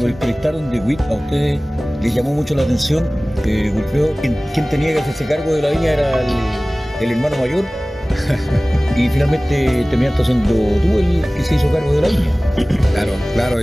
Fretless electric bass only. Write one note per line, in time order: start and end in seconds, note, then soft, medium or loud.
0.99 2.19 D2 medium
2.57 2.75 E2 medium
2.78 2.95 D2 medium
2.97 3.15 B1 medium
3.17 3.35 A1 medium
3.37 4.57 G1 medium
5.74 6.93 A1 medium
8.10 9.28 D2 medium
9.66 10.26 D2 medium
10.45 11.65 G1 medium
12.04 12.39 A1 medium
12.43 12.79 G1 medium
12.83 13.54 G1 medium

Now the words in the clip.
lo entrevistaron de WIP, a ustedes les llamó mucho la atención, eh, Wilfredo, ¿quién, tenía que hacerse cargo de la viña era el hermano mayor y finalmente terminaste siendo tú el que se hizo cargo de la viña. Claro, claro,